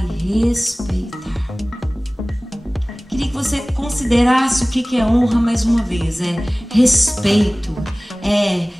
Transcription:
0.10 0.27 G#1 medium
0.10 0.13 G#3 medium
0.20 open hi-hat medium
0.33 0.41 B1 medium
0.33 high conga medium
0.43 0.47 D#3 medium
0.43 kick loud
0.56 claves medium
0.66 open hi-hat medium
0.79 0.87 G#1 loud
0.79 0.82 G#3 medium
0.89 kick loud
1.03 high conga medium
1.13 1.16 D#3 medium
1.13 open hi-hat medium
1.13 claves medium
1.13 high woodblock medium
1.26 1.34 F#1 loud
1.36 kick loud
1.49 1.57 G#2 medium
1.49 1.52 G#3 medium
1.59 1.70 B1 medium
1.59 open hi-hat medium
1.59 low conga loud
1.73 high conga medium
1.73 claves medium
1.73 high woodblock medium
1.82 1.86 D#3 medium
1.82 kick loud
1.96 2.13 G#1 medium
2.06 open hi-hat loud
2.19 2.27 B1 medium
2.19 2.22 G#3 medium
2.29 kick loud
2.29 claves medium
2.42 high conga medium
2.52 2.56 D#3 medium
2.52 open hi-hat medium
2.52 low conga medium
2.66 2.73 G#1 medium
2.76 kick loud
2.89 2.92 G#3 medium
2.89 claves medium
2.99 open hi-hat medium
3.12 3.20 F#1 loud
3.12 high conga medium
3.12 low conga medium
3.22 3.26 D#3 medium
3.22 kick loud
3.35 3.43 G#2 medium
3.45 3.56 B1 medium
3.45 open hi-hat medium
3.45 low conga loud
3.45 claves medium
3.45 high woodblock medium
3.59 3.61 G#3 medium
3.69 kick loud
3.82 3.99 G#1 loud
3.82 high conga medium
3.92 3.96 D#3 medium
3.92 open hi-hat medium
4.05 4.13 B1 medium
4.05 claves medium
4.15 kick loud
4.28 4.31 G#3 medium
4.38 open hi-hat loud
4.52 4.59 G#1 loud
4.52 high conga medium
4.61 4.65 D#3 medium
4.61 kick loud
4.61 claves medium
4.85 open hi-hat loud
4.85 high woodblock medium
4.98 5.06 F#1 loud
4.98 5.01 G#3 medium
5.08 kick loud
5.21 5.29 G#2 medium
5.21 high conga medium
5.21 claves medium
5.31 5.42 B1 medium
5.31 5.35 D#3 medium
5.31 open hi-hat medium
5.31 low conga medium
5.44 high woodblock medium
5.55 kick loud
5.68 5.85 G#1 medium
5.68 5.71 G#3 medium
5.78 open hi-hat medium
5.78 claves medium
5.91 5.99 B1 medium
5.91 high conga medium
6.01 6.05 D#3 medium
6.01 kick loud
6.24 open hi-hat medium
6.24 low conga medium
6.38 6.45 G#1 loud
6.38 6.40 G#3 medium
6.38 claves medium
6.48 kick loud
6.61 high conga medium
6.71 6.75 B3 medium
6.71 open hi-hat medium
6.84 6.92 F#1 loud
6.84 low conga medium
6.94 kick loud
6.94 claves medium
7.07 7.15 B1 medium
7.07 7.09 D#4 loud
7.17 7.28 G#2 medium
7.17 open hi-hat medium
7.17 low conga medium
7.17 high woodblock medium
7.31 7.38 G#2 medium
7.31 7.35 B3 medium
7.31 high conga medium
7.41 7.44 F#3 loud
7.41 kick loud
7.41 claves medium
7.41 shaker medium
7.54 7.72 G#1 loud
7.64 open hi-hat medium
7.77 7.85 B1 medium
7.77 7.80 G#3 medium
7.77 high conga medium
7.87 kick loud
7.87 clap medium
7.87 shaker medium
8.00 claves medium
8.10 8.14 F#3 loud
8.10 open hi-hat medium
8.24 8.30 G#1 loud
8.24 shaker soft

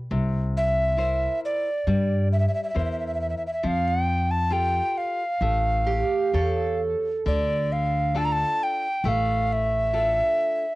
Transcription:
0.11 1.25 C2 medium
0.11 0.96 C3 medium
0.57 1.40 E5 medium
0.97 1.68 E4 soft
0.97 1.69 A#4 soft
0.97 1.69 C5 medium
1.45 2.28 D5 medium
1.87 2.44 G2 medium
1.87 2.73 G3 medium
2.32 2.39 E5 medium
2.39 2.46 E5 medium
2.48 2.54 E5 medium
2.54 2.61 E5 medium
2.64 2.69 E5 medium
2.70 2.76 E5 medium
2.74 3.33 E2 medium
2.74 3.45 E4 soft
2.74 3.45 A#4 soft
2.74 3.46 C5 medium
2.74 2.84 E5 medium
2.85 2.91 E5 medium
2.92 2.98 E5 medium
2.99 3.05 E5 medium
3.07 3.13 E5 medium
3.14 3.20 E5 medium
3.21 3.27 E5 medium
3.30 3.35 E5 medium
3.37 3.43 E5 medium
3.47 3.51 E5 medium
3.53 3.69 E5 medium
3.63 4.79 F2 medium
3.63 4.49 F3 medium
3.63 3.89 F5 medium
3.88 4.32 G5 medium
4.31 4.54 A5 medium
4.50 5.23 F4 soft
4.50 5.23 G4 soft
4.50 5.23 A4 medium
4.50 4.99 G5 medium
4.98 6.81 F5 medium
5.41 6.01 A1 medium
5.41 6.31 A3 medium
5.87 6.34 G4 medium
6.33 6.93 E2 medium
6.33 7.07 G4 soft
6.33 7.07 A4 soft
6.33 7.08 C#5 soft
7.26 8.42 D2 medium
7.26 8.13 D3 medium
7.26 7.74 D5 medium
7.72 8.19 F5 medium
8.15 8.87 D4 soft
8.15 8.87 F4 soft
8.15 8.87 A4 medium
8.15 8.27 A5 loud
8.25 8.34 A#5 medium
8.32 8.65 A5 loud
8.63 9.10 G5 medium
9.04 10.19 A1 medium
9.04 9.91 A3 medium
9.08 9.54 F5 medium
9.53 10.75 E5 loud
9.93 10.64 D4 soft
9.93 10.64 F4 soft
9.93 10.64 A4 medium

